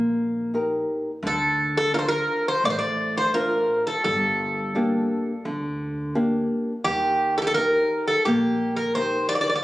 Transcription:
Already playing: A#1 A#3
0.54 D#4 G4 A#4
1.23 D2 D3
1.27 A4
1.77 A4
1.93 D4 F4 A#4
1.99 C5
2.08 A#4
2.48 C5
2.64 A1 A3 D5
2.70 C5
2.79 D5
3.17 C5
3.34 D4 F4 A#4
3.87 A4
4.04 G1 G3 A4
4.75 A#3 D4 G4
5.45 D2 D3
6.15 A#3 D4 G4
6.84 D#2 D#3 G4
7.38 A4
7.42 G4
7.47 A4
7.54 D#4 G4 A#4
8.08 A4
8.25 A#1 A#3 G4
8.76 A#4
8.95 D#4 G4 A#4 C5
9.29 D5
9.35 D5
9.41 D5
9.50 D5
9.55 D5

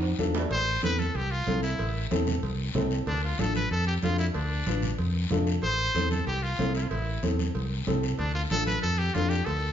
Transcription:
Already playing: F2
0.03 high timbale
0.18 E2 D4 F4 A4, high conga, low timbale, short guiro
0.35 low timbale, short guiro
0.51 A1 C5, cowbell, long guiro
0.83 E2 C4 E4 A4 B4, cowbell, high conga, short guiro
0.99 A4, high conga, short guiro
1.15 C2 G4, cowbell, long guiro
1.31 F4
1.47 C2 C4 E4 A4, cowbell, high conga, short guiro
1.62 E4, short guiro
1.79 A1, cowbell, long guiro
2.11 E2 C4 E4 A4, cowbell, high conga, short guiro
2.27 high conga, low conga, short guiro
2.43 C2, cowbell, long guiro
2.75 C2 C4 E4 A4, cowbell, high conga, low conga, low timbale, short guiro
2.91 short guiro
3.07 D2 D4, cowbell, long guiro
3.24 F4
3.39 A1 D4 F4 A4, cowbell, high conga, short guiro
3.55 B4, high conga, short guiro
3.71 F2 A4, cowbell, long guiro
3.87 G4
4.03 F2 D4 F4 A4, cowbell, high conga, low timbale, short guiro
4.18 E4, short guiro
4.34 D2 D4, cowbell, long guiro
4.66 A1 D4 F4 B4, cowbell, high conga, short guiro
4.83 high conga, low conga, short guiro
4.98 F2, cowbell, long guiro
5.31 F2 D4 F4 A4, cowbell, high conga, low conga, low timbale, short guiro
5.47 short guiro
5.63 A1 C5, cowbell
5.95 E2 C4 E4 A4, cowbell, high conga, short guiro
6.11 A4, high conga, short guiro
6.27 C2 G4, cowbell, long guiro
6.43 F4
6.59 C2 C4 E4 A4, cowbell, high conga, low timbale, short guiro
6.75 E4, short guiro
6.82 F4
6.89 A1 E4, cowbell, long guiro
7.23 E2 C4 E4 A4, cowbell, high conga, short guiro
7.39 high conga, short guiro
7.55 C2, cowbell, long guiro
7.87 C2 C4 E4 A4, cowbell, high conga, low conga, short guiro
8.03 short guiro
8.19 D2 D4, cowbell, long guiro
8.35 F4
8.51 A1 D4 F4 A4, cowbell, high conga, short guiro
8.67 B4, high conga, short guiro
8.82 F2 A4, cowbell, long guiro
8.98 G4
9.14 F2 D4 F4 A4, cowbell, high conga, low timbale, short guiro
9.29 G4, short guiro
9.45 D2 A4, cowbell, long guiro

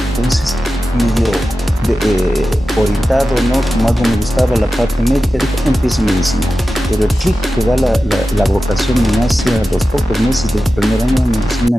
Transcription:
0.00 G1
0.15 D#1, closed hi-hat, ride, cabasa
0.24 snare, closed hi-hat
0.32 kick, closed hi-hat, ride
0.41 cabasa
0.49 closed hi-hat, ride, cabasa
0.58 ride
0.66 F1, snare, closed hi-hat, ride
0.74 snare
0.83 open hi-hat, ride, cabasa
1.00 F1, snare, closed hi-hat, ride
1.08 snare, cabasa
1.17 kick, snare, closed hi-hat, ride, cabasa
1.25 snare, ride
1.34 snare, closed hi-hat, ride
1.42 kick, snare, closed hi-hat, ride, cabasa
1.51 closed hi-hat, cabasa
1.59 snare, closed hi-hat, ride
1.68 F1, kick, closed hi-hat, ride
1.76 cabasa
1.85 kick, closed hi-hat, ride, cabasa
2.02 snare, closed hi-hat, ride
2.10 snare
2.18 D#1, closed hi-hat, ride, cabasa
2.35 closed hi-hat, ride
2.44 snare, cabasa
2.52 kick, closed hi-hat, ride, cabasa
2.69 G1, snare, closed hi-hat, ride
2.86 D#1, closed hi-hat, ride, cabasa
2.95 snare, closed hi-hat
3.03 kick, closed hi-hat, ride
3.12 cabasa
3.20 closed hi-hat, ride, cabasa
3.29 ride
3.37 F1, snare, closed hi-hat, ride
3.46 snare
3.54 snare, open hi-hat, ride, cabasa
3.63 snare, ride
3.67 snare, ride
3.71 D#1, snare, closed hi-hat, ride
3.80 snare, cabasa
3.88 kick, closed hi-hat, ride, cabasa
3.96 snare
4.05 snare, closed hi-hat, ride
4.13 kick, snare, closed hi-hat, cabasa
4.22 D#1, closed hi-hat, ride, cabasa
4.30 closed hi-hat, ride
4.39 F1, kick, closed hi-hat, ride
4.47 cabasa
4.56 kick, closed hi-hat, ride, cabasa
4.73 snare, closed hi-hat, ride
4.81 snare
4.90 D#1, snare, closed hi-hat, ride, cabasa
5.07 closed hi-hat, ride
5.15 snare, cabasa
5.24 kick, closed hi-hat, ride, cabasa
5.41 G1, snare, closed hi-hat, ride
5.57 D#1, snare, closed hi-hat, ride, cabasa
5.66 snare, closed hi-hat
5.74 kick, closed hi-hat, ride
5.83 cabasa
5.91 kick, closed hi-hat, ride, cabasa
6.00 ride
6.08 F1, snare, closed hi-hat, ride
6.17 snare, cabasa
6.25 open hi-hat, ride, cabasa
6.42 F1, snare, closed hi-hat, ride
6.51 snare, cabasa
6.59 kick, snare, closed hi-hat, ride, cabasa
6.68 snare, closed hi-hat, ride
6.76 F1, snare, closed hi-hat, ride
6.85 kick, snare, closed hi-hat, ride, cabasa
6.93 closed hi-hat, ride, cabasa
7.02 closed hi-hat, ride
7.10 F1, kick, closed hi-hat, crash, ride
7.19 cabasa
7.27 kick, closed hi-hat, ride, cabasa
7.44 snare, closed hi-hat, ride
7.52 snare
7.61 D#1, closed hi-hat, ride, cabasa
7.78 closed hi-hat, ride
7.86 snare, cabasa
7.95 kick, closed hi-hat, ride, cabasa
8.12 G1, snare, closed hi-hat, ride
8.29 D#1, closed hi-hat, ride, cabasa
8.37 snare, closed hi-hat
8.46 kick, closed hi-hat, ride
8.54 cabasa
8.63 closed hi-hat, ride, cabasa
8.71 ride
8.79 F1, snare, closed hi-hat, ride
8.88 snare
8.96 snare, open hi-hat, ride, cabasa
9.05 snare, ride
9.09 snare, ride
9.13 D#1, snare, closed hi-hat, ride
9.22 snare, cabasa
9.30 kick, closed hi-hat, ride, cabasa
9.39 snare
9.47 snare, closed hi-hat, ride
9.56 kick, snare, closed hi-hat, cabasa
9.64 D#1, closed hi-hat, ride, cabasa
9.73 closed hi-hat, ride
9.81 F1, kick, closed hi-hat, ride
9.90 cabasa
9.98 kick, closed hi-hat, ride, cabasa
10.15 snare, closed hi-hat, ride
10.24 snare
10.32 D#1, snare, closed hi-hat, ride, cabasa
10.49 closed hi-hat, ride
10.57 snare, cabasa
10.66 kick, closed hi-hat, ride, cabasa
10.83 G1, snare, closed hi-hat, ride
11.00 D#1, closed hi-hat, ride, cabasa
11.08 snare, closed hi-hat
11.17 kick, closed hi-hat, ride
11.25 cabasa
11.34 closed hi-hat, ride, cabasa
11.42 ride
11.51 F1, snare, closed hi-hat, ride
11.59 snare

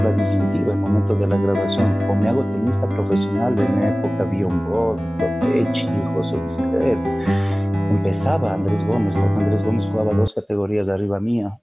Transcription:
Already playing: G2 B3 D4 E4
0.18 E4
0.40 G3
0.86 G2
1.10 D4
1.31 G3
1.55 E4
1.77 G2 B3 D4 E4
2.00 E4
2.21 G3
2.67 G2
2.90 D4
3.11 G3
3.35 E4
3.57 A2 B3 C4 E4
3.82 E4
4.04 E3
4.50 E2
4.74 C4
4.98 E3
5.19 E4
5.41 A2 B3 C4 E4
5.65 E4
5.87 E3
6.34 E2
6.58 C4
6.80 E3
7.05 G4
7.25 G2 G3 D4 G4
7.50 E4
7.74 E3
8.20 G2
8.45 D4
8.68 E3
8.92 G4
9.15 G2 G3 D4 G4
9.40 E4
9.63 E3
10.11 G2

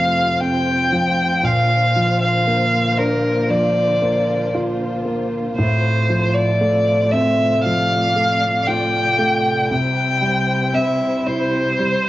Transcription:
Already playing: F2 C3 F3 A3 F4 C5 F5
0.40 C4 G5
0.92 F3
1.43 A#2 D3 A#3 F5
1.96 F3
2.22 F5
2.47 A#3
2.98 D4 A#4
3.50 F3 D5
4.02 A#3
4.54 F4
5.05 A#3
5.57 A2 C3 A3 C5
6.09 F3
6.34 D5
6.61 A3
7.11 C4 E5
7.64 F3 D5 F5
8.16 A3
8.67 F4 G5
9.18 A3
9.71 C3 G3 E4 C5 G5
10.22 G3
10.74 C4 E5
11.26 E4 C5
11.79 G3

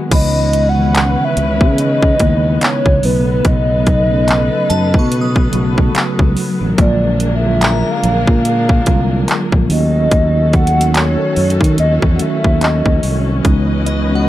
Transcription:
Already playing: D#3 F#3 G#3 B3 F#4 F#5 G#5
0.10 C#2 C#3 E3 G#3 B3 C#4 D#4 B4 D#5 B5, kick, closed hi-hat, crash
0.53 closed hi-hat
0.69 F#5
0.76 C#3 D#3 E3 G#3 B3
0.95 clap, closed hi-hat
1.24 E5
1.37 C#2, closed hi-hat
1.61 C#3, kick
1.78 D#5, closed hi-hat
2.02 kick
2.18 D#2 C#3 G#3 B3 D#4 E4, kick, closed hi-hat
2.61 C#5, clap, closed hi-hat
2.86 C#2, kick
3.01 B1 C#3 F#3 A3 B3 D#4 A4 B4, open hi-hat
3.45 B1 D#5, kick, closed hi-hat
3.87 kick, closed hi-hat
4.09 C#3 F#3 A3 B3 C#4
4.28 clap, closed hi-hat
4.70 F#2 A5, closed hi-hat
4.94 B2, kick
4.99 C#6
5.12 closed hi-hat
5.21 D#6
5.36 kick
5.51 B1 C#3 F#3 A3 B3 F#4, closed hi-hat
5.78 kick
5.95 muted fingered electric bass stroke, clap, closed hi-hat
6.19 C#2, kick
6.37 open hi-hat
6.61 A1
6.76 A#1 D3 F#3 G#3 A#3 D4 F4 G#4 A#4 D5, kick, closed hi-hat
7.20 closed hi-hat
7.35 E5
7.42 D3 F#3 G#3 A#3 F4
7.61 A#5, clap, closed hi-hat
7.91 F5
8.04 A#1, closed hi-hat
8.27 A#2, kick
8.45 F5, closed hi-hat
8.69 kick
8.85 C2 D3 F#3 G#3 A#3 F4, kick, closed hi-hat
9.28 clap, closed hi-hat
9.52 A#1, kick
9.68 D#2 D#3 F#3 A3 C#4 F#4 A4 D#5, open hi-hat
10.11 D#2, kick, closed hi-hat
10.53 F#5, kick, closed hi-hat
10.67 closed hi-hat
10.75 D#3 F#3 A3 C#4 F#4
10.81 closed hi-hat
10.95 C#5, clap, closed hi-hat
11.36 F#2, closed hi-hat, open hi-hat
11.50 closed hi-hat
11.61 D#3, kick, closed hi-hat
11.78 D#2 D#5, closed hi-hat
12.02 E2, kick
12.15 D#3 F#3 F#5
12.19 A3 C#4 F#4 E5, closed hi-hat
12.44 D#2, kick
12.61 D#5, clap, closed hi-hat
12.86 D#2, kick
13.03 C2, open hi-hat
13.43 C#2 C#3 E3 G#3 B3 C#4 D#4 B4 D#5, kick, closed hi-hat
13.86 D#5, closed hi-hat
14.09 E3 G#3 B3 C#4 F#4
14.15 F#5

